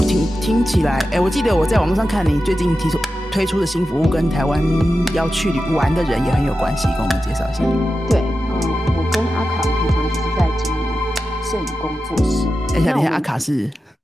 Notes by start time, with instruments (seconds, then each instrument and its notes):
Already playing: 808-style bass G1, fm electric piano G3 A3 B3, string section F#4 B4 A5
0.00 fm electric piano D4 F#4
0.74 808-style bass G1, kick
1.00 finger snap
1.51 808-style bass G1
1.76 808-style bass G1, kick
2.01 string section B5
2.26 808-style bass G1, kick
3.04 finger snap
3.29 808-style bass B1
3.67 808-style bass G1
4.03 808-style bass E1, fm electric piano E3 G3 B3 D4, string section G3 E5 D6, kick
4.07 fm electric piano F#4
4.56 808-style bass E1
4.81 808-style bass E1, kick
5.07 finger snap
5.58 fm electric piano B5
5.82 808-style bass E1, fm electric piano A5, kick
6.07 fm electric piano G5, string section E6
6.33 808-style bass E1, fm electric piano F#5, kick
6.59 fm electric piano E5
6.84 808-style bass E1, fm electric piano G5, kick
7.10 808-style bass A1, fm electric piano E5, finger snap
7.59 fm electric piano E3 A3 B3 C4 E5, string section A4 G5 C6
7.63 fm electric piano G4
8.11 808-style bass A1, kick, closed hi-hat
8.62 808-style bass B1, closed hi-hat
8.87 808-style bass E2, kick
9.12 finger snap, closed hi-hat
9.63 808-style bass A1, closed hi-hat
9.89 808-style bass A1, kick
10.14 closed hi-hat
10.40 808-style bass A1, kick
10.65 closed hi-hat
11.16 finger snap, closed hi-hat
11.67 closed hi-hat
12.16 808-style bass A1, fm electric piano E3 A3 C4 D4, string section F#4 E5 C6, kick, closed hi-hat
12.20 fm electric piano F#4
12.69 808-style bass A1, closed hi-hat